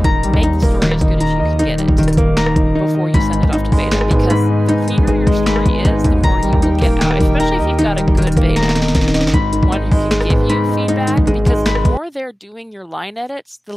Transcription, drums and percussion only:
0.04 kick, closed hi-hat
0.23 closed hi-hat
0.34 kick
0.43 closed hi-hat
0.62 kick, open hi-hat
0.82 finger snap, snare, closed hi-hat
0.91 cross-stick
1.01 kick, closed hi-hat
1.21 closed hi-hat
1.59 closed hi-hat
1.78 closed hi-hat
1.88 kick
1.98 closed hi-hat
2.03 closed hi-hat
2.08 cross-stick, closed hi-hat
2.13 closed hi-hat
2.17 kick, closed hi-hat
2.37 finger snap, snare, closed hi-hat
2.46 cross-stick
2.56 kick, closed hi-hat
3.14 kick, closed hi-hat
3.33 closed hi-hat
3.43 kick
3.53 closed hi-hat
3.72 kick, open hi-hat
3.91 finger snap, snare, closed hi-hat
4.01 cross-stick
4.11 kick, closed hi-hat
4.30 closed hi-hat
4.69 closed hi-hat
4.88 closed hi-hat
4.98 kick
5.07 closed hi-hat
5.27 kick, closed hi-hat
5.46 finger snap, snare, closed hi-hat
5.56 cross-stick
5.66 kick, closed hi-hat
5.85 kick, closed hi-hat
6.04 kick, closed hi-hat
6.24 kick, closed hi-hat
6.43 closed hi-hat
6.53 kick
6.62 closed hi-hat
6.82 kick, open hi-hat
7.01 finger snap, snare, closed hi-hat
7.11 cross-stick
7.21 kick, closed hi-hat
7.40 closed hi-hat
7.79 closed hi-hat
7.98 closed hi-hat
8.08 kick
8.17 closed hi-hat
8.22 closed hi-hat
8.27 cross-stick, closed hi-hat
8.32 closed hi-hat
8.37 kick, closed hi-hat
8.56 snare, closed hi-hat
8.63 snare
8.69 snare
8.75 snare, closed hi-hat
8.82 snare
8.88 snare
8.95 kick, snare, closed hi-hat
9.01 snare
9.08 snare
9.14 snare, closed hi-hat
9.21 snare
9.27 snare
9.34 kick, closed hi-hat
9.53 closed hi-hat
9.63 kick
9.72 closed hi-hat
9.92 kick, open hi-hat
10.11 finger snap, snare, closed hi-hat
10.21 cross-stick
10.30 kick, closed hi-hat
10.50 closed hi-hat
10.88 closed hi-hat
11.07 closed hi-hat
11.17 kick
11.27 closed hi-hat
11.46 kick, closed hi-hat
11.66 finger snap, snare, closed hi-hat
11.75 cross-stick
11.85 kick, closed hi-hat

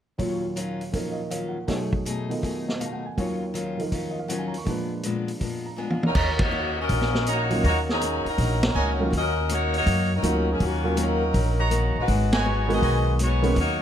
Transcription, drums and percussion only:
0.19 kick, open hi-hat
0.57 closed hi-hat
0.81 open hi-hat
0.93 kick, open hi-hat
1.31 closed hi-hat
1.68 kick, snare, open hi-hat
1.93 kick
2.06 closed hi-hat
2.31 open hi-hat
2.43 kick, open hi-hat
2.69 snare
2.81 closed hi-hat
3.18 kick, open hi-hat
3.55 closed hi-hat
3.79 open hi-hat
3.92 kick, open hi-hat
4.30 closed hi-hat
4.54 open hi-hat
4.66 kick, open hi-hat
5.03 closed hi-hat
5.28 open hi-hat
5.41 kick, open hi-hat
5.90 high tom
6.03 high tom
6.15 kick, crash
6.39 kick, ride
6.89 kick, open hi-hat
7.01 snare
7.15 snare
7.26 closed hi-hat
7.51 open hi-hat
7.64 kick, open hi-hat
7.89 snare
8.01 closed hi-hat
8.26 open hi-hat
8.38 kick, open hi-hat
8.63 snare, ride
9.13 kick, open hi-hat
9.49 closed hi-hat
9.74 open hi-hat
9.87 kick, open hi-hat
10.23 closed hi-hat
10.60 kick, open hi-hat
10.97 closed hi-hat
11.34 kick, open hi-hat
11.71 closed hi-hat
12.08 kick, open hi-hat
12.33 snare, ride
12.70 open hi-hat
12.82 kick, open hi-hat
13.19 closed hi-hat
13.44 open hi-hat
13.56 kick, open hi-hat

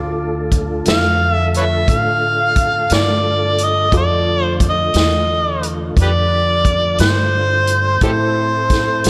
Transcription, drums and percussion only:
0.52 kick, closed hi-hat
0.85 snare, closed hi-hat
1.54 closed hi-hat
1.88 kick, closed hi-hat
2.56 kick, closed hi-hat
2.90 snare, closed hi-hat
3.58 closed hi-hat
3.92 kick, closed hi-hat
4.60 kick, closed hi-hat
4.94 snare, closed hi-hat
5.63 closed hi-hat
5.97 kick, closed hi-hat
6.65 kick, closed hi-hat
6.98 snare, closed hi-hat
7.67 closed hi-hat
8.01 kick, closed hi-hat
8.70 kick, snare, closed hi-hat
9.04 closed hi-hat

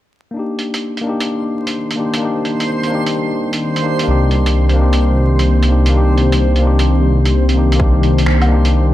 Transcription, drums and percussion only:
0.59 closed hi-hat
0.74 closed hi-hat
0.97 closed hi-hat
1.20 closed hi-hat
1.67 closed hi-hat
1.91 closed hi-hat
2.14 closed hi-hat
2.45 closed hi-hat
2.60 closed hi-hat
2.83 closed hi-hat
3.06 closed hi-hat
3.53 closed hi-hat
3.76 closed hi-hat
3.99 closed hi-hat
4.31 closed hi-hat
4.46 closed hi-hat
4.69 closed hi-hat
4.93 closed hi-hat
5.39 closed hi-hat
5.63 closed hi-hat
5.86 closed hi-hat
6.18 closed hi-hat
6.32 closed hi-hat
6.56 closed hi-hat
6.79 closed hi-hat
7.26 closed hi-hat
7.49 closed hi-hat
7.72 closed hi-hat
7.80 kick
8.03 closed hi-hat
8.18 closed hi-hat
8.26 finger snap
8.42 closed hi-hat, low woodblock
8.65 closed hi-hat

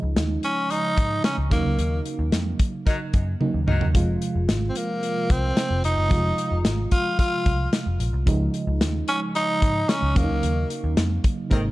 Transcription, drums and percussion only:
0.16 snare, closed hi-hat
0.43 closed hi-hat
0.70 closed hi-hat
0.97 kick, closed hi-hat
1.24 snare, closed hi-hat
1.51 kick, closed hi-hat
1.79 closed hi-hat
2.06 closed hi-hat
2.32 snare, closed hi-hat
2.59 kick, closed hi-hat
2.87 kick, closed hi-hat
3.13 kick, closed hi-hat
3.41 high tom
3.68 mid tom
3.81 floor tom
3.95 kick, closed hi-hat
4.22 closed hi-hat
4.49 snare, closed hi-hat
4.75 closed hi-hat
5.03 closed hi-hat
5.30 kick, closed hi-hat
5.57 snare, closed hi-hat
5.84 closed hi-hat
6.11 kick, closed hi-hat
6.38 closed hi-hat
6.65 snare, closed hi-hat
6.91 kick, closed hi-hat
7.19 kick, closed hi-hat
7.46 kick, closed hi-hat
7.73 snare, closed hi-hat
8.00 closed hi-hat
8.27 kick, closed hi-hat
8.54 closed hi-hat
8.81 snare, closed hi-hat
9.08 closed hi-hat
9.35 closed hi-hat
9.62 kick, closed hi-hat
9.89 snare, closed hi-hat
10.16 kick, closed hi-hat
10.43 closed hi-hat
10.70 closed hi-hat
10.97 snare, closed hi-hat
11.24 kick, closed hi-hat
11.51 kick, closed hi-hat

